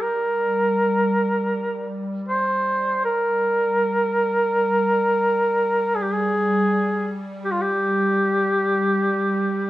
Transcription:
0.01 duduk A#4
0.08 ambient pad G3
2.28 duduk C5
3.05 duduk A#4
5.96 duduk G#4
6.02 duduk G4
6.13 duduk G#4
7.45 duduk G4
7.52 duduk F4
7.62 duduk G4

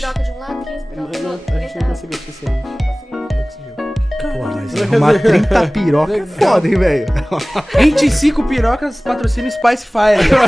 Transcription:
0.16 soft synth lead E5, kick
0.48 synth stab B3 C#4 E4 G#4
0.67 soft synth lead D#5
1.14 synth stab B3 C#4 E4 G#4, soft synth lead C#5, snare, clap
1.48 soft synth lead E5, kick
1.80 synth stab B3 C#4 E4 G#4, kick
2.13 snare, clap
2.46 synth stab E4 G#4, soft synth lead E5, kick
2.63 synth stab B3 C#4 E4 G#4
2.80 soft synth lead F#5, kick
3.12 synth stab A#3 D#4 F#4 A#4
3.30 soft synth lead D#5, kick
3.78 synth stab A#3 D#4 F#4 C#5, soft synth lead C#5
3.96 kick
4.11 soft synth lead D#5
4.44 synth stab A#3 D#4 F#4 A#4
4.77 snare, clap
5.10 synth stab F#4 A#4, soft synth lead D#5
5.27 synth stab A#3 D#4 F#4 C#5
5.43 soft synth lead D#5, kick
5.75 synth stab D#3 B3 D#4 G#4 B4
5.94 soft synth lead C#5
6.41 synth stab D#3 B3 D#4 G#4 B4, soft synth lead B4, snare, clap
6.75 soft synth lead D#5, kick
7.07 synth stab D#3 B3 D#4 G#4 B4, kick
7.41 snare, clap
7.73 synth stab G#4 B4, soft synth lead D#5, kick
7.91 synth stab D#3 B3 D#4 G#4 B4
8.07 soft synth lead E5, kick
8.39 synth stab B3 E4 F#4 G#4
8.58 soft synth lead D#5, kick
9.05 synth stab B3 E4 F#4 A#4, soft synth lead C#5
9.24 kick
9.39 soft synth lead D#5

